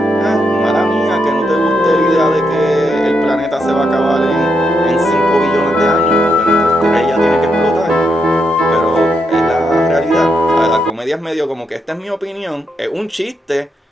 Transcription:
Already playing: G2 A3 E4 D5 G5
0.34 F4
0.69 F4 A5
1.07 B5
1.42 C2 G3 E4 C5 C6
1.79 F3
2.16 E3 A4
2.54 E5
2.89 D2 A3 D4 B4 F5
3.23 E5
3.59 E2 G3 C4 C5 G5
4.30 E3 E4 A5
4.68 F3
5.01 B4 B5
5.06 G3 E4
5.39 C6
5.74 E2 G#3 E4 B4 E6
6.10 G#3 E4 B4
6.46 E2 G#3 E4 B4
6.81 G#3 E4 B4 G#5
7.16 E2 G#3 E4 B4 A5
7.52 G#3 E4 B4 G#5
7.87 E2 E3 E4 A4 C6
8.23 E3 E4 A4
8.58 E2 E3 E4 A4
8.95 E3 E4 A4 E5
9.32 E2 E3 E4 A4 F#5
9.71 E3 E4 A4 E5
10.10 E2 E4 G#4 B5
10.14 E3
10.48 E4 G#4
10.52 E3
10.85 E4 G#4

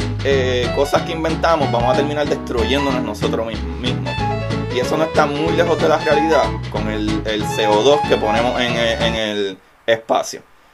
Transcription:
0.00 G#1 E3 B3 D4 G#4
0.19 snare
0.31 F#1 C#3 E3 A3 C#4 F#4, brush sweep, kick, snare
0.63 C#3 E3 A3 C#4 F#4 E5, kick, snare, hi-hat pedal
0.83 F#5
0.96 C#2 C#3 E3 A3 C#4 F#4, brush sweep, kick, snare
1.28 C#3 E3 A3 C#4 F#4, kick, snare, hi-hat pedal
1.48 snare
1.60 B1 B2 F#3 A3 D#4 F#4 F#5, brush sweep, kick, snare
1.80 G#5, kick
1.93 B2 F#3 A3 D#4 F#4, kick, snare, hi-hat pedal
2.25 C#2 B2 F#3 A3 D#4 F#4, brush sweep, kick, snare
2.57 D#2 B2 F#3 A3 D#4 F#4 A5, kick, snare, hi-hat pedal
2.77 B5, snare
2.89 E2 E3 B3 D4 G#4, brush sweep, kick, snare
3.21 E3 B3 D4 G#4, kick, snare, hi-hat pedal
3.53 C#2 E3 B3 D4 G#4, brush sweep, kick, snare
3.85 B1 E3 B3 D4 G#4, kick, snare, hi-hat pedal
4.05 A5, snare
4.17 A1 C#3 E3 A3 C#4 G#4 G#5, brush sweep, kick, snare
4.30 E5
4.42 C#5
4.50 C#3 E3 A3 C#4 G#4 A4, kick, snare, hi-hat pedal
4.70 B4, snare
4.82 E2 C#3 E3 A3 C#4 G#4 C#5, brush sweep, kick, snare
5.03 B4
5.14 C#3 E3 A3 C#4 G#4 A4, kick, snare, hi-hat pedal
5.34 G#4, snare
5.46 E1 E3 A3 D4 E4 A4, brush sweep, kick, snare
5.67 D5
5.79 E3 A3 D4 E4 A4 F#5, kick, snare, hi-hat pedal
5.98 A5, snare
6.11 C#2 E3 A3 D4 E4 A4 G#5, brush sweep, kick, snare
6.31 B5
6.42 B1 E3 A3 D4 E4 A4, kick, snare, hi-hat pedal
6.63 snare
6.75 A1 C#3 E3 A3 C#4 G#4, brush sweep, kick, snare
7.07 C#3 E3 A3 C#4 G#4, kick, snare, hi-hat pedal
7.27 snare
7.39 E1 C#3 E3 A3 C#4 G#4 G#5, brush sweep, kick, snare
7.51 A5
7.62 G#5
7.71 C#3 E3 A3 C#4 G#4 F#5, kick, snare, hi-hat pedal
7.91 G#5, snare
8.04 F#1 C#3 E3 A3 C#4 F#4 A5, brush sweep, kick, snare
8.23 G#5
8.36 C#3 E3 A3 C#4 F#4 F#5, kick, snare, hi-hat pedal
8.55 F5, snare
8.68 C#2 C#3 E3 A3 C#4 F#4 E5, brush sweep, kick, snare
8.88 F#5
8.99 C#3 E3 A3 C#4 F#4 A5, kick, snare, hi-hat pedal

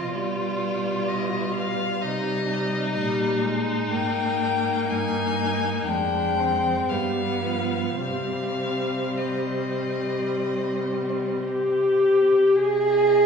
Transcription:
Already playing: C3 F3 F4 D#5
0.13 B2 G3 D5
1.08 D#5
1.55 F5
2.02 C3 G3 D#4 D#5
2.50 D#4
2.94 A#2 G3 D#5
3.42 G#3
3.91 G#2 A#3 G5
4.89 G2 D#4 G#5
5.86 F2 G#3 D4 G5
6.40 C4
6.89 G2 G3 B3 F5
7.44 F3
7.99 C3 G3 C4 F5
9.18 D#5
11.45 G4
12.56 C3 G#4 D#5

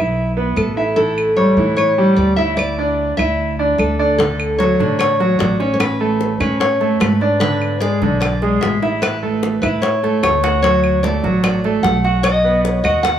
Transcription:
Already playing: B1 E4 B4 E5
0.37 B3 B4
0.56 A1 A4, claves
0.77 E4 E5
0.96 E3 E4 A4
1.18 claves
1.37 G3 G4 C#5
1.57 A2 E3 E4
1.77 C#5, claves
1.98 G3 G4
2.16 D2 D5
2.36 E4 E5
2.57 D5, claves
2.78 D4 D5
3.17 D2 E4 E5, claves
3.59 D4 D5
3.78 D2 A4, claves
3.99 D4 D5
4.18 D3 D4 A4, high bongo
4.40 claves
4.58 F#3 F#4 C#5, high bongo
4.79 A1 D3 D4, high bongo
4.99 C#5, high bongo, claves
5.20 F#3 F#4, high bongo
5.39 A1 D5, high bongo, low bongo
5.60 C#4 C#5, high bongo
5.74 C#5
5.80 B4, high bongo, claves
6.00 A3 A4
6.21 high bongo
6.40 A2 C#4 B4 C#5, high bongo, claves
6.60 C#5, high bongo
6.80 A3 A4, high bongo
7.00 G#2 B4, high bongo, low bongo, claves
7.21 D4 D5, high bongo
7.40 D3 D4 B4, high bongo
7.62 claves
7.80 G#3 G#4 D5, high bongo
8.02 B1 D3 D4, high bongo
8.20 D5, high bongo, claves
8.42 G#3 G#4, high bongo
8.61 A1 E5, high bongo, low bongo
8.82 E4 E5, high bongo
9.02 B4, high bongo, claves
9.23 A3 A4
9.43 high bongo
9.62 A2 E4 B4 E5, high bongo, claves
9.82 C#5, high bongo
10.03 A3 A4, high bongo
10.23 D2 C#5, high bongo, low bongo, claves
10.43 F#4 F#5, high bongo
10.62 F#3 F#4 C#5, high bongo
10.84 claves
11.03 A3 A4 D5, high bongo
11.24 A1 F#3 F#4, high bongo
11.44 D5, high bongo, claves
11.64 A3 A4, high bongo
11.83 B1 F#5, high bongo, low bongo
12.04 F#4 F#5, high bongo
12.23 D#5, high bongo, claves
12.44 B3 B4
12.65 C#5, high bongo
12.84 D#2 F#4 D#5 F#5, high bongo, claves
13.03 F#5, high bongo

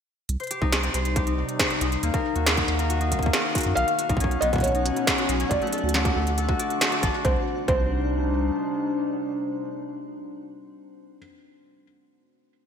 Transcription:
0.29 C2 C3, closed hi-hat
0.40 C5, closed hi-hat
0.44 closed hi-hat
0.47 closed hi-hat
0.51 G4, closed hi-hat
0.60 C2 D#4, kick
0.72 G3, snare, closed hi-hat
0.83 C4, closed hi-hat
0.94 C2 C5, closed hi-hat
1.05 closed hi-hat
1.16 G4, kick, closed hi-hat
1.27 D#4, closed hi-hat
1.38 C4
1.49 closed hi-hat
1.59 C5, kick, snare, closed hi-hat
1.70 G4, closed hi-hat
1.81 C2 D#4, closed hi-hat
1.92 closed hi-hat
2.03 D#2 D#3 A#3, closed hi-hat
2.14 A#3 A#4, kick, closed hi-hat
2.22 F5
2.36 D#2 F#4, closed hi-hat
2.46 D#4, snare, closed hi-hat
2.57 A#3, kick, closed hi-hat
2.68 D#2, closed hi-hat
2.79 F#4 A#4, closed hi-hat
2.90 F#4, closed hi-hat
3.01 D#4, closed hi-hat
3.12 A#1, kick, closed hi-hat
3.19 D#2 A#3, kick, closed hi-hat
3.26 kick
3.33 A#4, snare, closed hi-hat
3.55 F#4, kick, closed hi-hat
3.58 closed hi-hat
3.61 closed hi-hat
3.63 F#2 D#4, closed hi-hat
3.75 B1 B2 B3 F#4 F5, closed hi-hat
3.88 closed hi-hat
3.99 F#3 F#4, closed hi-hat
4.09 B1 D#4, kick, closed hi-hat
4.17 C#4, kick, closed hi-hat
4.24 kick
4.31 C#4, closed hi-hat
4.39 B1 B3 D#4 D#5, closed hi-hat
4.53 F#4, kick, closed hi-hat
4.56 kick
4.58 kick, closed hi-hat
4.61 C#5, kick
4.64 kick, closed hi-hat
4.67 kick, closed hi-hat
4.69 kick
4.72 D#4, kick, closed hi-hat
4.86 C#4, closed hi-hat
4.96 B3, closed hi-hat
5.07 kick, snare, closed hi-hat
5.18 F#4, closed hi-hat
5.29 B1 D#4, closed hi-hat
5.40 C#4, closed hi-hat
5.49 D2 D3 D5, kick, closed hi-hat
5.62 A3, closed hi-hat
5.67 A3, closed hi-hat
5.73 A4, closed hi-hat
5.78 closed hi-hat
5.83 D2
5.89 closed hi-hat
5.94 F#4, snare
6.05 D4, kick, closed hi-hat
6.16 D2 A3
6.20 F#4
6.27 closed hi-hat
6.38 A4, closed hi-hat
6.49 F#4, kick, closed hi-hat
6.59 D5, closed hi-hat
6.70 closed hi-hat
6.81 A3, snare, closed hi-hat
6.92 D5, closed hi-hat
7.03 A1 A5, kick, closed hi-hat
7.14 F#4
7.25 C2 C3 C4 C5, kick, closed hi-hat
7.31 G3
7.38 D4
7.44 D#4
7.68 C2 C4 C5, kick, closed hi-hat

